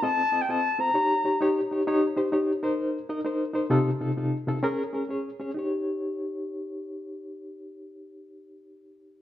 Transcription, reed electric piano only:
X:1
M:4/4
L:1/8
Q:"Swing" 1/4=130
K:Ebmix
V:1 name="Reed electric piano"
[CF=Ae] [CFAe] [CFAe] [CFAc] [EGd] [EGd] [EGd] [EGd] | [EGd] [EGc] [EGd] [EBc]2 [EBe] [EBc] [EBc] | [C,EF=A] [C,EFA] [C,EFA] [C,EFA] [D_AB] [DAB] [DAd] [DAd] | [EGd]8- |
[EGd]8 |]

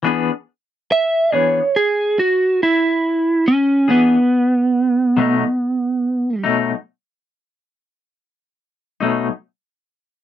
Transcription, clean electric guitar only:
X:1
M:12/8
L:1/8
Q:3/8=47
K:E
V:1 name="Clean electric guitar"
[E,B,=DG] z2 [E,B,DG] z4 z [E,B,DG] z2 | [B,,F,A,D] z2 [B,,F,A,D] z4 z [B,,F,A,D] z2 |]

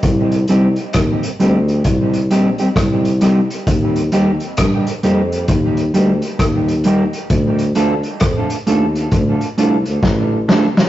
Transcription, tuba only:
X:1
M:4/4
L:1/16
Q:"Swing 16ths" 1/4=66
K:Cdor
V:1 name="Tuba" clef=bass
C,,2 C,, z E,, z D,,2 C,,2 B,,, z C,,3 z | E,,2 E,, z G,, z F,,2 E,,2 D,, z E,,3 z | D,,2 D,, z F,, z E,,2 D,, z C,, D,, A,,,2 z2 |]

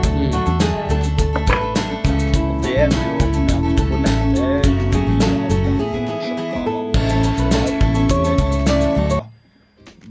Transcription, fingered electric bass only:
X:1
M:4/4
L:1/16
Q:1/4=104
K:A
V:1 name="Fingered electric bass" clef=bass
D,,3 E,,2 z D,,4 A,,,4 C,,2- | C,,3 B,,,2 z C,,2 E,,,2 C,,2 A,,,2 E,,,2 | F,,,3 A,,,2 z F,,,2 z8 | A,,,3 B,,,2 z A,,,2 E,,2 C,,4 D,,2 |]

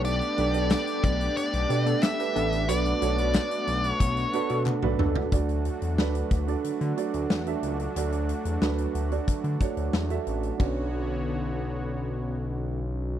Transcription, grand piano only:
X:1
M:4/4
L:1/16
Q:1/4=91
K:D
V:1 name="Grand piano"
[DGAB] z [DGAB] [DGAd]4- [DGAd] z2 [DGAd]2 z [DGAB]2 z | [DFAB] z [DFAc] [DFAB]4- [DFAB] z2 [DFAB]2 z [DFAB]2 z | [DFAd]3 z [DFAB]2 z [DFAd]2 z [DFAd]2 z [DFAe]2 z | [DFAd]3 z [DFAB]2 z [DFAd]2 z [DFAc]2 z [DFAe]2 z |
[DFBc]16 |]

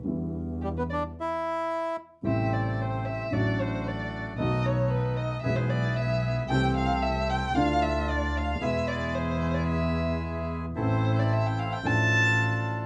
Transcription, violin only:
X:1
M:4/4
L:1/16
Q:1/4=112
K:Em
V:1 name="Violin"
z4 G B d2 z8 | [K:Am] e2 d2 c2 e2 d2 c2 d3 z | ^d2 ^c2 B2 d2 e =c =d2 e3 z | g2 f2 e2 g2 f2 e2 d2 f2 |
e2 d2 c3 d e6 z2 | c3 d e g f g a6 z2 |]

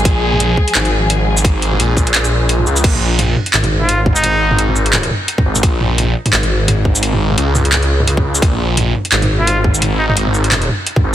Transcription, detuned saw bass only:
X:1
M:4/4
L:1/8
Q:"Swing 16ths" 1/4=172
K:Bbm
V:1 name="Detuned saw bass" clef=bass
B,,,3 z A,,,4- | A,,,2 B,,,2 B,,,3 D,, | B,,,3 z A,,,4- | A,,,2 A,,,3 z2 A,,, |
B,,,3 z A,,,4- | A,,,2 D,,4 D,,2 | B,,,3 z A,,,4- | A,,,2 A,,,3 z2 A,,, |]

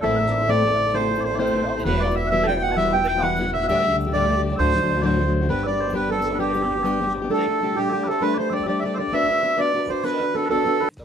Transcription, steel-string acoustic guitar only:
X:1
M:12/8
L:1/16
Q:3/8=132
K:G
V:1 name="Steel-string acoustic guitar"
[A,,A,CEA]2 [A,CEA] [CEA]2 [CEA] [A,,A,CEA]2 [A,CEA] [CEA]2 [CEA] [A,,A,CEA]2 [A,CEA] [CEA]2 [CEA] [A,,A,CEA]2 [A,CEA] [CEA]2 [CEA] | [E,G,B,EF]2 [G,B,EF] [B,EF]2 [B,EF] [E,G,B,EF]2 [G,B,EF] [B,EF]2 [B,EF] [E,G,B,EF]2 [G,B,EF] [B,EF]2 [B,EF] [E,G,B,EF]2 [G,B,EF] [B,F]2 [B,EF] | [D,,A,,D,G,A,G]2 [D,G,A,G] [D,G,A,G]2 [D,G,A,G] [D,,A,,D,G,A,G]2 [D,G,A,G] [D,G,A,G]2 [D,G,A,G] [D,,A,,F,A,DF]2 [F,A,DF] [F,A,DF]2 [F,A,DF] [D,,A,,F,A,DF]2 [F,A,DF] [F,A,DF]2 [F,A,DF] | [G,B,DG]2 [G,B,DG] [B,DG]2 [B,DG] [G,B,DG]2 [G,B,DG] [B,DG]2 [B,DG] [G,B,DG]2 [G,B,DG] [B,DG]2 [B,DG] [G,B,DG]2 [G,B,DG] [B,DG]2 [B,DG] |
[G,A,DG]2 [A,DG]2 [G,A,DG]2 [G,A,DG]2 [G,A,DG]2 [A,DG]2 [G,A,DG]2 [A,DG]2 [G,A,DG]2 [G,A,DG]2 [G,A,DG]2 [A,DG]2 | [B,DFB]2 B2 [B,DFB]2 [B,DFB]2 [B,DFB]2 [DFB]2 [B,DFB]2 [DFB]2 [B,DFB]2 [B,DFB]2 [B,DFB]2 [DFB]2 |]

